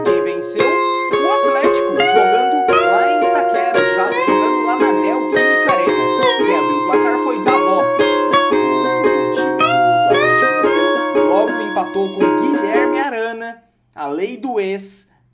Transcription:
X:1
M:4/4
L:1/8
Q:"Swing" 1/4=114
K:Db
V:1 name="Pedal steel guitar"
z2 c2 d3 g- | g2 f4 B c- | c4 e d c B | c4 d2 c d |
c3 z f2 e2 | d6 z2 | z8 |]
V:2 name="Ukulele"
[FAcd]2 [FAc]2 [FAcd] [FAd] [FAcd] [FAd] | [GBd]2 [FGBd]2 [FGBd] [FGd] [FGBd] [FGd] | [EGAc]2 [EGAc]2 [EGAc] [EGc] [EGAc] [EGc] | [EFA]2 [EFA]2 [EFAd] [EFd] [EFAd] [EFd] |
[EGAc] [EGc] [EGAc] [EGc]3 [EGAc] [EGc] | [EFAd] [EFd] [EFAd] [EFd]3 [EFAd] [EFd] | [EFAd] z6 z |]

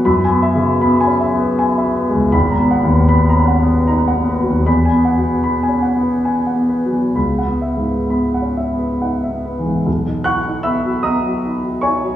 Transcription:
X:1
M:3/4
L:1/16
Q:1/4=76
K:B
V:1 name="Grand piano"
b g e B b g e B g e B C,, | b a f B b a f B a f B D,, | b g f B b g f B g f B B,, | b f e B b f e B f e B G,, |
z2 [fc'f']2 [ebe']2 [dad']4 [cgc']2 |]
V:2 name="Grand piano"
(3F,,2 B,2 C,2 (3B,2 C2 B,2- (3B,2 B,2 G,2 | (3G,,,2 B,2 D,,2 (3B,2 C2 B,2 (3D2 B,2 F,2 | (3E,,2 B,2 B,,2 (3B,2 C2 B,2- (3B,2 B,2 F,2 | (3C,,2 B,2 G,,2 (3B,2 C2 B,2 (3D2 B,2 E,2 |
B,,, D E D B, F, B, F, D F, D F, |]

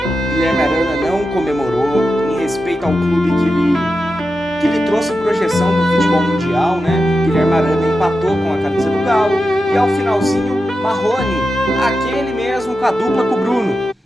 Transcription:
X:1
M:6/8
L:1/8
Q:3/8=43
K:C
V:1 name="Viola"
c2 G A2 G | F2 E D2 A | B2 F G A2 | G4- G B |
c2 G A2 G |]
V:2 name="Grand piano"
C,, [G,CE]3 [G,CE]2 | F,, [A,D]3 [A,D]2 | F,, [G,D]2 E,, [G,CE]2 | G,, [G,CE]2 G,, [G,B,D]2 |
C,, [G,CE]3 [G,CE]2 |]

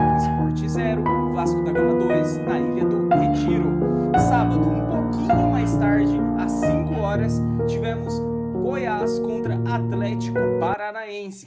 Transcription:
X:1
M:9/8
L:1/8
Q:3/8=52
K:Ebm
V:1 name="Grand piano"
a3 c'2 c e3 | f3 g3 f3 | e6 z2 c |]
V:2 name="Grand piano"
E,, E, [CF] [CF] F, [CF] E, [CF] F, | =D,, F, [=B,A] _B,,, E, [_B,B] B,,, =D, [B,B] | E,, B,, [B,B] [B,B] G, [B,B] B,, [B,B] G, |]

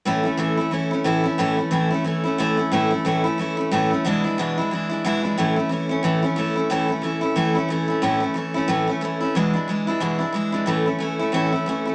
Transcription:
X:1
M:4/4
L:1/8
Q:"Swing" 1/4=181
K:A
V:1 name="Steel-string acoustic guitar"
[A,,E,A,CE] [A,CE] [A,,E,A,CE] [A,CE] [E,A,CE] [A,CE] [A,,E,A,CE] [A,CE] | [A,,E,A,CE] [A,CE] [A,,E,A,CE] [A,CE] [E,A,CE] [A,CE] [A,,E,A,CE] [A,CE] | [A,,E,A,CE] [A,CE] [A,,E,A,CE] [A,CE] [E,A,CE] [A,CE] [A,,E,A,CE] [A,CE] | [E,,B,,E,G,DE] [E,G,DE] [E,,B,,E,G,DE] [E,G,DE] [E,G,DE] [E,G,DE] [E,,B,,E,G,DE] [E,G,DE] |
[A,,E,A,CE] [A,CE] [E,A,CE] [A,CE] [A,,E,A,CE] [A,CE] [E,A,CE] [A,CE] | [A,,E,A,CE] [A,CE] [E,A,CE] [A,CE] [A,,E,A,CE] [A,CE] [E,A,CE] [A,CE] | [A,,E,A,CE] [A,CE] [E,A,CE] [A,CE] [A,,E,A,CE] [A,CE] [E,A,CE] [A,CE] | [E,,B,,E,G,DE] [E,G,DE] [E,G,DE] [E,G,DE] [E,,B,,E,G,DE] [E,G,DE] [E,G,DE] [E,G,DE] |
[A,,E,A,CE] [A,CE] [E,A,CE] [A,CE] [A,,E,A,CE] [A,CE] [E,A,CE] [A,CE] |]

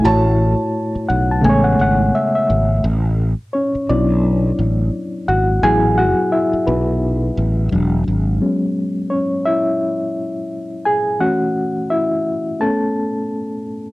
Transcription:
X:1
M:4/4
L:1/16
Q:"Swing 16ths" 1/4=86
K:Dlyd
V:1 name="Felt piano"
a12 z4 | z16 | z16 | z16 |
z16 |]
V:2 name="Reed electric piano"
z6 f a g f f2 e e3 | z4 [Cc]2 [Dd]8 [Ff]2 | [Gg]2 [Ff]2 [Ee]2 [B,B]6 z4 | z4 [Cc]2 [Ee]8 [Gg]2 |
[Ff]4 [Ee]4 [Aa]6 z2 |]
V:3 name="Reed electric piano"
[A,,A,EFc]8 [C,G,A,B,c]8 | z6 [F,B,E]2 z8 | [F,B,E]6 z6 [F,G,D]4 | [F,G,B,C]6 z8 z2 |
[E,A,C]6 z2 [A,B,C]2 z6 |]
V:4 name="Fretless electric bass" clef=bass
A,,,3 z3 B,,,2 A,,,2 G,,,2 z2 G,,,2 | A,,,3 z3 B,,,4 A,,,2 z2 G,,,2 | A,,,3 z3 B,,,4 A,,,2 E,,,2 G,,,2 | z16 |
z16 |]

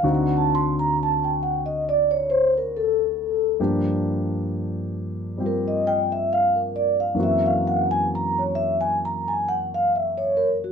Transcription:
X:1
M:4/4
L:1/16
Q:"Swing" 1/4=67
K:Gphr
V:1 name="Vibraphone"
^f =a c' b a g f e d _d c B =A4 | z8 B e g _f =f B d f | _f =f _g a b _d _f a b a g =f _f d B _G |]
V:2 name="Grand piano"
[D,,D,CE^F]16 | [G,,F,B,DG]8 [G,CFG]8 | [_G,,_F,B,C_G]16 |]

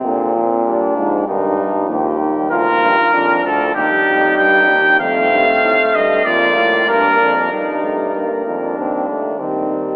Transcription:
X:1
M:4/4
L:1/8
Q:1/4=96
K:Eb
V:1 name="Trumpet"
z8 | B3 =A G2 g2 | f3 e d2 B2 | z8 |]
V:2 name="Flugelhorn"
C2 D2 E2 G2 | F2 D2 E4 | C3 z F2 D2 | E2 E D3 C2 |]
V:3 name="Trombone" clef=bass
D, F, G, F, E, G, F, E, | F, z F,2 G,4 | =A,4 B,4 | G, =A, B,2 C A, G, G, |]
V:4 name="Euphonium" clef=bass
B,,3 A,, G,,2 E,,2 | D,, G,, F,, D,, E,, F,, G,, E,, | F,, G,, =A,, G,, F,, A,, G,, F,, | G,,3 F,, E,,2 E,2 |]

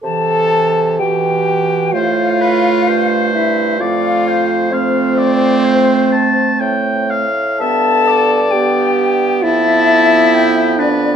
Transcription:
X:1
M:4/4
L:1/8
Q:1/4=65
K:C
V:1 name="Flute"
a2 g2 f3 e | f2 c4- c z | a2 g2 e3 d |]
V:2 name="Oboe"
z4 c B c2 | d c f d c a g f | e d2 z a2 g B |]
V:3 name="French horn"
A2 G2 F3 E | F2 C4- C z | A2 G2 E3 D |]
V:4 name="Clarinet"
E,2 E,2 A,4 | A,2 A,4- A, z | B,2 B,2 B,4 |]
V:5 name="Bassoon" clef=bass
C,2 B,,2 A,,2 G,,2 | F,,4- F,, z A,,2 | G,,4 F,,4 |]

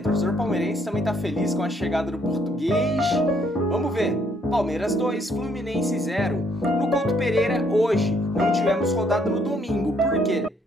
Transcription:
X:1
M:4/4
L:1/8
Q:"Swing" 1/4=137
K:Dbmix
V:1 name="Upright piano"
f6 z2 | z4 e f (3e d B | A6 z2 | z6 f d |
c d2 z3 f d | c d2 z2 _f e e |]
V:2 name="Upright piano"
[A,,,A,,]2 [F,B,CDE] z A,,,2 [F,B,CDE] z | D,,2 [F,B,CDE] z A,,,2 [F,B,CDE] z | G,,2 [G,A,B,E_F] z D,,2 [G,A,B,EF] z | D,,2 [F,B,CDE] z A,,,2 [F,B,CDE] z |
A,,,2 [F,B,CDE] z [A,,,A,,]2 [F,B,CDE] z | G,,2 [G,A,B,E_F] z D,,2 [G,A,B,EF] z |]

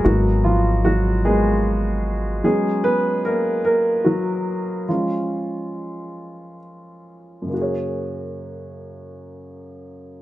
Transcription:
X:1
M:6/8
L:1/8
Q:3/8=48
K:F#
V:1 name="Upright piano"
[F,F] [E,E] [F,F] G2 z | [G,G] [B,B] [A,A] [A,A] [F,F]2 | E4 z2 | z6 |]
V:2 name="Upright piano"
[G,A,B,]3 [G,A,B,] z2 | [F,B,C] z4 z | [E,G,C]6 | [F,,C,A,FGc]6 |]
V:3 name="Upright bass" clef=bass
G,,,6 | z6 | z6 | z6 |]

